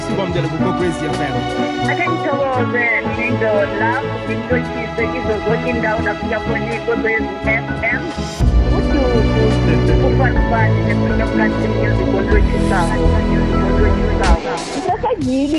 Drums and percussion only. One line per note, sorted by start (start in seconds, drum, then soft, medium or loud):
8.41 taiko medium
9.14 taiko medium
9.88 taiko medium
10.37 taiko medium
11.10 taiko medium
11.83 taiko medium
12.31 taiko medium
13.04 taiko medium
13.78 taiko medium
14.27 taiko medium